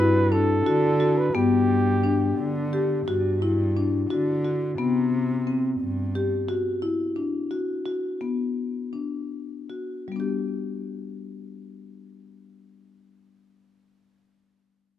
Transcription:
Already playing: G2 B4
0.00 E4
0.32 D4 A4
0.66 D3 F#4
1.00 F#4
1.18 B4
1.34 G2 B3 G4
2.04 D4
2.38 D3
2.73 G4
3.08 G2 F#4
3.42 E4
3.77 D4
4.10 D3 F#4
4.45 F#4
4.78 C3 B3
5.47 C4
5.81 G2
6.15 G4
6.49 F#4
6.82 E4
7.16 D4
7.51 F#4
7.86 F#4
8.21 B3
8.93 D4
9.70 F#4
10.08 G3 B3
10.16 D4 G4

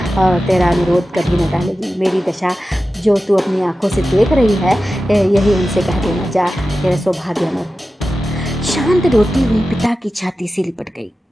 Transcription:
0.04 C1 C2 G2 C3, kick, closed hi-hat
0.49 C1 C2 G2, closed hi-hat
0.60 D#1 D#2 A#2 D#3, kick, closed hi-hat
0.72 snare, closed hi-hat
0.93 muted distorted electric guitar stroke, muted picked electric bass stroke, closed hi-hat
1.16 closed hi-hat
1.25 G1 G2 D3 G3, kick, closed hi-hat
1.38 closed hi-hat
1.61 closed hi-hat
1.82 closed hi-hat
2.05 snare, closed hi-hat
2.27 closed hi-hat
2.49 closed hi-hat
2.72 kick, closed hi-hat
2.94 closed hi-hat
3.15 closed hi-hat
3.38 snare, closed hi-hat
3.82 closed hi-hat
3.92 F1 F2 C3 F3, kick, closed hi-hat
4.04 closed hi-hat
4.25 C1 C2 G2 C3, kick
4.48 closed hi-hat
4.70 C1 C2 G2, snare, closed hi-hat
4.92 C1 C2 G2, closed hi-hat
5.14 closed hi-hat
5.35 C1 C2 G2 C3, kick, crash
5.78 C1 C2 G2, closed hi-hat
5.90 D#1 D#2 A#2 D#3, kick, closed hi-hat
6.02 snare, closed hi-hat
6.24 muted distorted electric guitar stroke, muted picked electric bass stroke, closed hi-hat
6.47 closed hi-hat
6.56 G1 G2 D3 G3, kick, closed hi-hat
6.69 closed hi-hat
6.91 closed hi-hat
7.13 closed hi-hat
7.35 snare, closed hi-hat
7.57 closed hi-hat
7.79 closed hi-hat
8.01 D#1 D#2 A#2 D#3, kick, closed hi-hat
8.23 closed hi-hat
8.45 closed hi-hat
8.68 C1 C2 G2 C3, snare, closed hi-hat
9.10 G1 G2 D3 G3, kick, closed hi-hat
9.23 closed hi-hat
9.34 F1 F2 C3 F3, kick, closed hi-hat
9.79 closed hi-hat

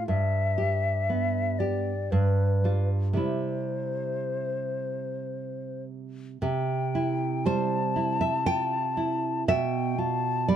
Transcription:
0.07 G2 E5
0.58 G4
1.10 B3
1.59 G4 D5
2.11 G2 B4
2.64 G3 F4
3.13 C3 G3 E4 C5
6.42 C3 G5
6.95 E4
7.45 G3 C5 A5
7.96 E4
8.21 E5
8.46 F4 G5
8.97 E4
9.48 B2 E5 G5
9.98 F4 A5
10.48 G3 D5 B5

